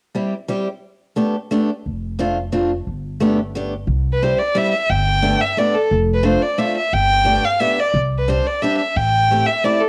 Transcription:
0.15 0.33 G3 soft
0.15 0.33 C4 soft
0.15 0.33 E4 soft
0.15 0.33 G4 soft
0.48 0.67 G3 medium
0.48 0.67 C4 soft
0.48 0.67 E4 soft
0.48 0.67 G4 soft
1.16 1.34 A3 soft
1.16 1.35 B3 soft
1.16 1.35 D4 soft
1.16 1.35 G4 soft
1.51 1.69 A3 medium
1.51 1.69 B3 soft
1.51 1.69 D4 soft
1.51 1.69 G4 medium
1.86 2.85 F1 medium
2.19 2.36 A3 soft
2.19 2.37 C4 medium
2.19 2.37 D4 soft
2.19 2.37 F4 medium
2.52 2.70 A3 soft
2.52 2.70 C4 soft
2.52 2.70 D4 soft
2.52 2.70 F4 medium
2.87 3.87 G1 medium
3.20 3.38 A3 medium
3.20 3.38 B3 soft
3.20 3.38 D4 soft
3.20 3.39 G4 medium
3.55 3.72 A3 soft
3.55 3.72 B3 soft
3.55 3.73 D4 soft
3.55 3.73 G4 medium
3.87 4.32 C2 medium
4.13 4.25 B4 medium
4.22 4.40 G3 medium
4.22 4.40 C4 soft
4.22 4.40 E4 soft
4.22 4.40 G4 medium
4.22 4.40 C5 medium
4.39 4.59 D5 medium
4.55 4.73 G3 medium
4.55 4.73 C4 soft
4.55 4.73 E4 soft
4.55 4.74 G4 medium
4.55 4.71 E5 medium
4.72 4.92 E5 medium
4.90 5.34 G1 medium
4.90 5.42 G5 medium
5.22 5.40 A3 medium
5.22 5.40 B3 soft
5.22 5.40 D4 soft
5.22 5.41 G4 soft
5.41 5.60 E5 medium
5.57 5.74 A3 medium
5.57 5.75 B3 soft
5.57 5.75 D4 soft
5.57 5.75 G4 medium
5.57 5.76 D5 medium
5.75 5.91 A4 medium
5.91 6.35 F1 medium
6.14 6.27 B4 medium
6.23 6.41 A3 medium
6.23 6.41 C4 soft
6.23 6.41 D4 soft
6.23 6.42 F4 soft
6.23 6.44 C5 medium
6.43 6.60 D5 medium
6.58 6.75 A3 soft
6.58 6.76 C4 soft
6.58 6.76 D4 medium
6.58 6.76 F4 medium
6.58 6.76 E5 medium
6.78 6.95 E5 medium
6.93 7.37 G1 medium
6.93 7.46 G5 loud
7.25 7.43 A3 soft
7.25 7.43 B3 soft
7.25 7.43 D4 soft
7.25 7.43 G4 soft
7.45 7.61 F5 medium
7.60 7.78 A3 medium
7.60 7.78 B3 soft
7.60 7.78 D4 soft
7.60 7.78 G4 medium
7.60 7.81 E5 medium
7.80 7.96 D5 medium
7.94 8.38 C2 medium
8.18 8.31 B4 medium
8.28 8.45 G3 soft
8.28 8.46 C4 soft
8.28 8.46 D4 soft
8.28 8.46 G4 medium
8.28 8.48 C5 medium
8.47 8.63 D5 medium
8.62 8.79 G3 soft
8.62 8.80 C4 soft
8.62 8.80 D4 soft
8.62 8.80 G4 medium
8.62 8.78 E5 medium
8.78 8.98 E5 medium
8.96 9.40 A1 medium
8.96 9.48 G5 medium
9.31 9.48 A3 soft
9.31 9.48 C4 soft
9.31 9.48 E4 soft
9.31 9.48 G4 medium
9.46 9.66 E5 medium
9.64 9.81 A3 soft
9.64 9.81 C4 soft
9.64 9.81 E4 medium
9.64 9.81 G4 soft
9.64 9.82 D5 medium
9.80 9.88 A4 medium

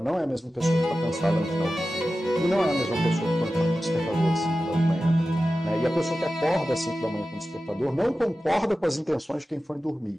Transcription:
0.60 0.77 E3 medium
0.60 0.78 G#3 medium
0.60 0.77 B3 medium
0.60 0.76 E4 medium
0.60 0.85 B4 loud
0.77 0.89 G#3 soft
0.77 0.90 B3 soft
0.77 0.90 E4 soft
0.84 0.91 G#4 medium
0.89 1.07 E3 soft
0.89 1.07 G#3 soft
0.89 1.07 B3 soft
0.89 1.06 E4 soft
0.89 1.12 B4 medium
1.07 1.18 G#3 soft
1.07 1.18 B3 soft
1.07 1.19 E4 soft
1.13 1.19 C#5 medium
1.19 1.36 E3 medium
1.19 1.36 G#3 medium
1.19 1.36 B3 medium
1.19 1.34 E4 medium
1.19 1.41 B4 medium
1.36 1.47 G#3 soft
1.36 1.48 B3 soft
1.36 1.48 E4 soft
1.42 1.49 C#5 medium
1.47 1.65 E3 soft
1.47 1.65 G#3 medium
1.47 1.65 B3 medium
1.47 1.64 E4 medium
1.47 1.66 B4 loud
1.65 1.77 G#3 soft
1.65 1.78 B3 soft
1.65 1.78 E4 soft
1.65 1.78 D5 medium
1.77 1.94 F#3 medium
1.77 1.94 A3 medium
1.77 1.93 C#4 medium
1.77 1.92 F#4 medium
1.77 2.02 C#5 loud
1.93 2.05 A3 soft
1.93 2.06 C#4 soft
1.93 2.07 F#4 soft
2.01 2.08 B4 medium
2.05 2.23 F#3 soft
2.05 2.24 A3 medium
2.05 2.23 C#4 medium
2.05 2.22 F#4 medium
2.05 2.23 C#5 loud
2.23 2.35 A3 soft
2.23 2.36 C#4 soft
2.23 2.36 F#4 soft
2.23 2.37 B4 medium
2.36 2.53 F#3 medium
2.36 2.53 A3 medium
2.36 2.53 C#4 medium
2.36 2.52 F#4 medium
2.36 2.57 C#5 medium
2.53 2.65 A3 soft
2.53 2.66 C#4 soft
2.53 2.66 F#4 soft
2.58 2.65 D5 medium
2.64 2.82 F#3 soft
2.64 2.83 A3 medium
2.64 2.83 C#4 medium
2.64 2.81 F#4 medium
2.64 2.92 C#5 loud
2.82 2.95 A3 soft
2.82 2.95 C#4 soft
2.82 2.95 F#4 soft
2.93 3.12 A2 medium
2.93 3.12 E3 medium
2.93 3.13 A3 medium
2.93 3.12 C#4 medium
2.93 3.11 E4 medium
2.93 3.16 A4 medium
3.12 3.23 A3 soft
3.12 3.24 C#4 soft
3.12 3.25 E4 soft
3.17 3.21 G#4 medium
3.22 3.41 E3 medium
3.22 3.41 A3 soft
3.22 3.41 C#4 medium
3.22 3.45 B4 medium
3.26 3.40 E4 medium
3.41 3.53 A3 soft
3.41 3.53 C#4 soft
3.41 3.54 E4 soft
3.45 3.51 C#5 medium
3.51 3.71 A2 medium
3.51 3.71 E3 medium
3.51 3.71 A3 medium
3.51 3.71 C#4 medium
3.51 3.77 B4 medium
3.55 3.69 E4 medium
3.71 3.83 A3 soft
3.71 3.83 C#4 soft
3.71 3.83 E4 soft
3.76 3.81 C#5 medium
3.82 4.00 E3 medium
3.82 4.00 A3 medium
3.82 4.00 C#4 medium
3.82 3.99 E4 medium
3.82 4.00 B4 medium
3.99 4.13 A3 soft
3.99 4.13 C#4 soft
3.99 4.13 E4 soft
3.99 4.11 A4 medium
4.12 4.30 E3 medium
4.12 4.30 G#3 medium
4.12 4.30 B3 medium
4.12 4.29 E4 medium
4.12 4.96 G#4 medium
4.30 4.41 G#3 soft
4.30 4.42 B3 soft
4.30 4.42 E4 soft
4.42 4.59 E3 medium
4.42 4.59 G#3 soft
4.42 4.59 B3 soft
4.42 4.58 E4 medium
4.59 4.72 G#3 soft
4.59 4.72 B3 soft
4.59 4.71 E4 soft
4.72 4.89 E3 medium
4.72 4.89 G#3 medium
4.72 4.88 B3 medium
4.72 4.87 E4 medium
4.89 5.01 G#3 soft
4.89 5.01 B3 soft
4.89 5.01 E4 medium
5.01 5.18 E3 medium
5.01 5.18 G#3 medium
5.01 5.18 B3 medium
5.01 5.17 E4 medium
5.18 5.31 G#3 soft
5.18 5.31 B3 soft
5.18 5.30 E4 soft
5.26 8.89 E3 medium
5.26 8.40 E4 medium
5.32 8.95 G#3 medium
5.37 9.00 B3 medium
5.41 9.05 E4 medium

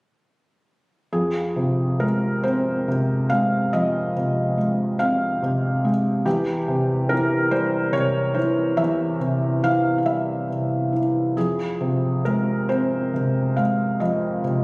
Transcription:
1.13 3.69 F2 soft
1.13 2.02 G#4 medium
1.56 2.86 C3 soft
2.00 3.30 G#3 soft
2.00 2.45 A#4 medium
2.43 4.11 C4 soft
2.43 3.26 C5 medium
2.88 4.15 C3 soft
3.30 4.56 G#3 soft
3.30 3.69 F5 medium
3.73 6.23 F2 soft
3.73 4.96 D#5 medium
4.16 5.41 C3 soft
4.58 5.83 G#3 soft
4.99 6.22 C4 soft
4.99 5.90 F5 medium
5.42 6.24 C3 soft
5.85 6.25 G#3 soft
6.25 8.73 E2 medium
6.25 7.11 G4 medium
6.68 7.91 C3 soft
7.09 8.34 E3 soft
7.09 7.52 A#4 medium
7.51 9.17 G3 soft
7.51 7.94 C5 medium
7.93 9.18 C3 soft
7.93 8.36 C#5 medium
8.35 9.61 E3 soft
8.35 8.78 C5 medium
8.77 11.33 E2 medium
8.77 9.66 E5 medium
9.20 10.47 C3 soft
9.62 10.91 E3 soft
9.62 9.97 F5 medium
9.98 10.05 F5 soft
10.06 11.32 G3 soft
10.06 10.99 E5 medium
10.48 11.33 C3 soft
10.93 11.35 E3 soft
11.37 13.96 F2 soft
11.37 12.21 G#4 medium
11.81 13.12 C3 soft
12.25 13.56 G#3 soft
12.25 12.66 A#4 medium
12.69 14.39 C4 soft
12.69 13.59 C5 medium
13.14 14.42 C3 soft
13.57 14.63 G#3 soft
13.57 14.01 F5 medium
14.00 14.63 F2 soft
14.00 14.63 D#5 medium
14.44 14.63 C3 soft

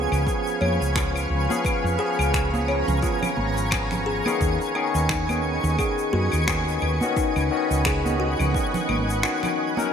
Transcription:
0.00 0.23 F3 medium
0.00 0.23 B3 medium
0.00 0.24 C#4 medium
0.00 0.24 G#4 medium
0.00 0.24 G#4 loud
0.00 4.36 B4 medium
0.00 4.36 F5 medium
0.00 1.62 G#5 medium
0.00 9.93 G#5 medium
0.00 9.88 C#6 medium
0.00 9.93 G#6 medium
0.12 0.24 C#2 medium
0.12 claves medium
0.12 shaker medium
0.26 0.92 F3 medium
0.26 0.92 B3 medium
0.26 0.93 C#4 medium
0.26 0.93 G#4 medium
0.26 kick medium
0.26 shaker medium
0.47 shaker soft
0.61 0.78 F2 medium
0.61 0.82 C#5 medium
0.61 high conga medium
0.61 claves medium
0.81 1.26 C#2 medium
0.81 shaker medium
0.95 1.45 F3 medium
0.95 1.45 B3 medium
0.95 1.46 C#4 medium
0.95 1.29 F4 medium
0.95 1.46 G#4 medium
0.95 finger snap medium
0.95 kick medium
0.95 shaker medium
1.16 claves medium
1.16 shaker soft
1.30 1.47 C#2 medium
1.49 1.95 F3 medium
1.49 1.96 B3 medium
1.49 1.96 C#4 medium
1.49 1.96 G#4 loud
1.49 high conga medium
1.49 shaker medium
1.64 1.98 B4 medium
1.64 4.38 A#5 medium
1.64 kick medium
1.64 claves medium
1.64 shaker medium
1.84 1.97 F2 medium
1.84 shaker soft
1.98 2.48 F3 medium
1.98 2.49 B3 medium
1.98 2.49 C#4 medium
1.98 2.31 G#4 medium
1.98 2.49 G#4 loud
2.19 2.82 C#2 medium
2.19 claves medium
2.19 shaker medium
2.34 finger snap medium
2.34 kick medium
2.34 shaker medium
2.53 2.99 F3 medium
2.53 2.99 B3 medium
2.53 2.99 C#4 medium
2.53 3.00 G#4 medium
2.53 high conga medium
2.53 shaker soft
2.68 2.89 C#5 medium
2.68 claves medium
2.88 3.00 C#2 medium
2.88 low conga medium
2.88 shaker medium
3.02 3.68 F3 medium
3.02 3.68 B3 medium
3.02 3.69 C#4 medium
3.02 3.36 F4 loud
3.02 3.69 G#4 medium
3.02 kick medium
3.02 shaker medium
3.23 low conga medium
3.23 claves medium
3.23 shaker soft
3.37 4.20 G#1 medium
3.37 high conga medium
3.57 shaker medium
3.71 4.21 F3 medium
3.71 4.21 B3 medium
3.71 4.21 C#4 medium
3.71 4.22 G#4 medium
3.71 4.05 B4 medium
3.71 finger snap medium
3.71 kick loud
3.71 claves medium
3.71 shaker medium
3.91 finger snap soft
3.91 low conga medium
3.91 shaker soft
4.06 4.38 G#4 loud
4.25 4.71 D#3 loud
4.25 4.72 B3 medium
4.25 4.72 C#4 medium
4.25 4.72 G#4 loud
4.25 high conga medium
4.25 claves medium
4.25 shaker medium
4.41 4.57 D#2 medium
4.41 9.89 B4 medium
4.41 9.89 D#5 medium
4.41 7.14 G#5 medium
4.41 kick medium
4.41 shaker medium
4.61 shaker soft
4.75 5.24 D#3 medium
4.75 5.25 B3 medium
4.75 5.25 C#4 medium
4.75 5.25 G#4 loud
4.75 4.96 B4 medium
4.75 claves medium
4.95 5.58 D#2 medium
4.95 shaker medium
5.09 5.43 D#4 medium
5.09 finger snap medium
5.09 kick medium
5.09 shaker medium
5.29 5.75 D#3 medium
5.29 5.75 B3 medium
5.29 5.76 C#4 medium
5.29 5.76 G#4 medium
5.29 high conga medium
5.29 claves medium
5.29 shaker soft
5.64 5.76 D#2 medium
5.64 shaker medium
5.79 6.44 D#3 medium
5.79 6.44 B3 medium
5.79 6.45 C#4 medium
5.79 6.12 G#4 medium
5.79 6.45 G#4 medium
5.79 kick medium
5.79 claves medium
5.79 shaker medium
5.98 shaker soft
6.13 6.29 F#2 medium
6.13 6.45 F#4 loud
6.13 high conga medium
6.32 6.78 D#2 medium
6.32 claves medium
6.32 shaker medium
6.48 6.97 D#3 medium
6.48 6.97 B3 medium
6.48 6.98 C#4 medium
6.48 6.98 G#4 medium
6.48 finger snap loud
6.48 kick medium
6.48 shaker medium
6.68 shaker soft
6.82 6.98 D#2 medium
6.82 7.03 B4 medium
6.82 claves medium
7.01 7.47 D#3 medium
7.01 7.48 B3 medium
7.01 7.48 C#4 medium
7.01 7.48 F#4 loud
7.01 high conga medium
7.01 shaker medium
7.16 7.50 D#4 medium
7.16 9.90 F#5 medium
7.16 kick medium
7.16 shaker medium
7.36 7.49 C#2 medium
7.36 claves medium
7.36 shaker medium
7.50 8.00 D#3 medium
7.50 8.01 B3 medium
7.50 8.01 C#4 medium
7.50 8.01 F#4 medium
7.71 8.34 C#2 medium
7.71 shaker medium
7.85 8.19 G#4 medium
7.85 finger snap loud
7.85 kick loud
7.85 claves medium
7.85 shaker medium
8.04 8.50 D#3 medium
8.04 8.51 B3 medium
8.04 8.51 C#4 medium
8.04 8.51 F#4 medium
8.04 high conga medium
8.04 shaker soft
8.20 8.51 F#4 loud
8.39 8.52 C#2 medium
8.39 low conga medium
8.39 claves medium
8.39 shaker medium
8.54 9.19 D#3 medium
8.54 9.20 B3 medium
8.54 9.20 C#4 medium
8.54 9.20 F#4 medium
8.54 kick medium
8.54 shaker medium
8.74 low conga medium
8.74 shaker soft
8.89 9.24 G#1 medium
8.89 9.10 B4 medium
8.89 high conga medium
8.89 claves medium
9.10 shaker medium
9.23 9.73 D#3 medium
9.23 9.73 B3 medium
9.23 9.73 C#4 medium
9.23 9.56 D#4 loud
9.23 9.74 F#4 medium
9.23 finger snap medium
9.23 shaker medium
9.43 finger snap soft
9.43 low conga medium
9.43 claves medium
9.43 shaker soft
9.77 9.93 F#3 medium
9.77 9.93 C#4 medium
9.77 9.93 D#4 medium
9.77 9.93 A#4 loud
9.77 high conga medium
9.77 shaker medium

